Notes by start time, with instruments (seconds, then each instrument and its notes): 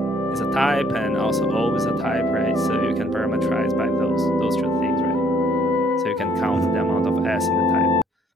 Already playing: tuba C2, trombone E3, euphonium G3, french horn section C4
0.00 flugelhorn D5
0.98 tuba D2, trombone E3, euphonium G3, french horn section C4, flugelhorn C5
1.50 flugelhorn D5
2.00 tuba E2, trombone E3, euphonium G3, french horn section C4, flugelhorn E5
2.54 flugelhorn D5
3.04 trombone E3, euphonium G3, french horn section C4, flugelhorn C5
4.09 flugelhorn B4
4.62 flugelhorn A4
5.14 flugelhorn B4
6.18 tuba F2, trombone E3, euphonium A3, french horn section C4, flugelhorn A4
7.30 trombone E3, euphonium A3, french horn section C4, flugelhorn A5